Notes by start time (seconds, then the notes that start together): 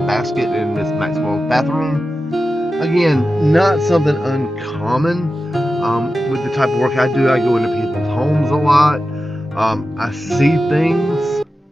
Already playing: C#3 G#3 F4
0.35 G#3 F4
0.74 D#3 D#4
1.15 A#3 D#4
1.54 D#3 C#4
1.95 A#3
2.32 D#3 F4
2.72 A#3 G4
3.13 G#2 G#4
3.54 D#3
3.94 G#3
4.32 C4
4.74 D#3
5.14 G#3
5.54 C#3 F4
5.94 G#3
6.15 G4
6.34 C#3 G#4
7.13 G#3 F4
7.93 G#2 D#4
8.34 D#3
8.72 C4
9.51 D#3
10.31 C#3 F4
10.70 G#3
10.90 G4
11.09 C#3 G#4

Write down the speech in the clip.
basket in Miss Maxwell's bathroom. Again, not something uncommon. Um, with the type of work I do, I go into people's homes a lot. Um, I see things